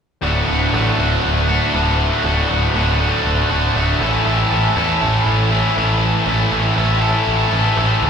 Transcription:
0.21 D1 D2 A2 D3 A3 F#4
0.48 D1 D3 A3 F#4
0.73 A1 A2 D3 A3 F#4
0.98 D1 D3 A3 F#4
1.23 D1
1.48 D3 A3 F#4
1.74 D1 D2 A2 D3 A3 F#4
2.23 D1 D2 A2 D3 A3 F#4
2.49 D1 D3 A3 F#4
2.74 D1 A2 D3 A3 F#4
2.99 D3 A3 F#4
3.25 D1
3.49 D1 D3 A3 F#4
3.74 D1 D2 A2 D3 A3 F#4
4.00 A1 A2 E3 A3 C#4 E4 A4
4.25 A1 A2 E3 A3 C#4 E4 A4
4.51 A1 A3 C#4 E4 A4
4.76 E2 A3 C#4 E4 A4
5.01 A1 A3 C#4 E4 A4
5.26 A1
5.50 A3 C#4 E4 A4
5.76 A1 A2 E3 A3 C#4 E4 A4
6.26 A1 A2 E3 A3 C#4 E4 A4
6.51 A1 A3 C#4 E4 A4
6.76 A1 A3 C#4 E4 A4
7.02 A3 C#4 E4 A4
7.27 A1
7.51 A1 A3 C#4 E4 A4
7.76 A1 A2 E3 A3 C#4 E4 A4
8.02 C#2

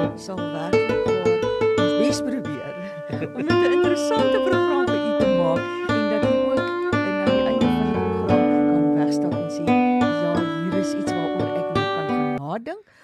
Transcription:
0.03 D2
0.37 D4
0.73 A4
0.89 B4
1.06 D3 A4
1.25 A4
1.42 B4
1.61 A4
1.78 D4
2.09 D2
2.45 D4
3.13 D3
3.50 F4
3.84 D4
4.16 D2 C4
4.52 F4
4.87 D4
5.20 D3 C4
5.56 F4
5.89 D4
6.22 D2 C4
6.57 F4
6.93 D4
7.26 D2 C4
7.61 E2 A3
7.94 F#2
8.29 G2 D3 B3 D4
9.31 D3 D4
9.67 B3
10.01 D4
10.35 G2 E4
10.72 D4
11.07 F#4
11.39 D3 D4
11.75 G4
12.09 B3

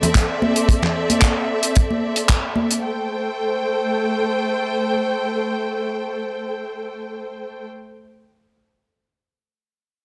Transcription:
Already playing: C4 A4 D5 E5
0.03 closed hi-hat, low conga
0.15 kick, clap, closed hi-hat
0.42 high conga
0.56 closed hi-hat
0.69 kick, closed hi-hat
0.82 clap, low conga
1.10 closed hi-hat, high conga
1.22 kick, clap, closed hi-hat
1.63 closed hi-hat
1.75 kick, closed hi-hat
1.91 high conga
2.16 closed hi-hat
2.29 kick, clap, closed hi-hat
2.56 high conga
2.71 closed hi-hat
2.83 A3 A4 C5 G5

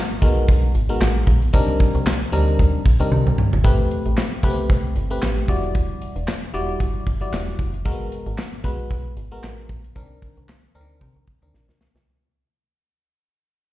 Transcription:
0.22 B1 G#3 B3 D#4 F#4 A#4, kick, closed hi-hat
0.37 closed hi-hat
0.48 B1, kick, closed hi-hat
0.74 G#1, closed hi-hat
0.89 G#3 B3 D#4 F#4 A#4, closed hi-hat
1.01 A1, snare, clap
1.27 A#1, kick, closed hi-hat
1.42 closed hi-hat
1.53 C2 G3 C4 D4 D#4 A#4, kick, closed hi-hat
1.80 kick, closed hi-hat
1.95 C2, closed hi-hat
2.06 snare, clap
2.32 D2 G3 C4 D4 D#4 A#4, closed hi-hat
2.48 closed hi-hat
2.59 D2, kick, closed hi-hat
2.85 A#1, kick, closed hi-hat
3.00 C2 G3 C4 D4 D#4 A#4, closed hi-hat
3.12 C3, high tom
3.27 C2, mid tom
3.38 mid tom
3.53 G1, floor tom
3.64 A1 A3 C4 G4 B4, kick, closed hi-hat
3.91 closed hi-hat
4.06 A1, closed hi-hat
4.17 snare, clap
4.32 closed hi-hat
4.43 C2 A3 B3 G4 B4, kick, closed hi-hat
4.50 C4
4.58 closed hi-hat
4.70 C2, kick, closed hi-hat
4.84 closed hi-hat
4.96 G1, closed hi-hat
5.10 A3 C4 G4 B4, closed hi-hat
5.22 A1, snare, clap
5.37 closed hi-hat
5.48 E1 G3 E4 F#4 D5, kick, closed hi-hat
5.63 closed hi-hat
5.75 kick, closed hi-hat
6.02 closed hi-hat
6.16 E1, closed hi-hat
6.28 snare, clap
6.54 E1 G3 E4 F#4 D5, closed hi-hat
6.69 closed hi-hat
6.80 G1, kick, closed hi-hat
6.95 closed hi-hat
7.07 G1, kick, closed hi-hat
7.21 G3 E4 F#4 D5, closed hi-hat
7.33 E1, snare, clap
7.59 F#1, kick, closed hi-hat
7.74 closed hi-hat
7.85 G#1 G#3 A#3 F#4 A#4, kick, closed hi-hat
7.92 B3
8.01 closed hi-hat
8.12 closed hi-hat
8.26 G#1, closed hi-hat
8.38 snare, clap
8.64 B1 G#3 B3 F#4 B4, kick, closed hi-hat
8.79 closed hi-hat
8.90 B1, kick, closed hi-hat
9.17 G#1, closed hi-hat
9.31 G#3 B3 F#4 A#4, closed hi-hat
9.43 A1, snare, clap
9.69 A#1, kick, closed hi-hat
9.84 closed hi-hat
9.95 C2 D#3 C4 D4 A#4, kick, closed hi-hat
10.22 kick, closed hi-hat
10.37 C2, closed hi-hat
10.49 snare, clap
10.64 closed hi-hat
10.75 D2 D3 C4 D4 A#4, closed hi-hat
10.81 D#3
10.89 closed hi-hat
11.01 C3, kick, closed hi-hat
11.16 C2
11.27 kick, closed hi-hat
11.42 D2 D#3 C4 D4 A#4, closed hi-hat
11.54 A#1, snare
11.68 C2, snare
11.81 snare
11.95 C2, snare

